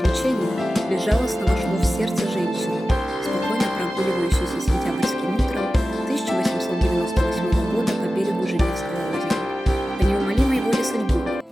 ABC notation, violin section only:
X:1
M:4/4
L:1/8
Q:1/4=84
K:F
V:1 name="Violin section"
[Af]6 [Aa]2 | [cc']4- [cc'] [Gg]3 | [Aa]8 | [Gg]8 |]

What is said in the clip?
Лучени, безжалостно вошло в сердце женщины, спокойно прогуливающейся сентябрьским утром 1898 года по берегу Женевского озера. По неумолимой воле судьбы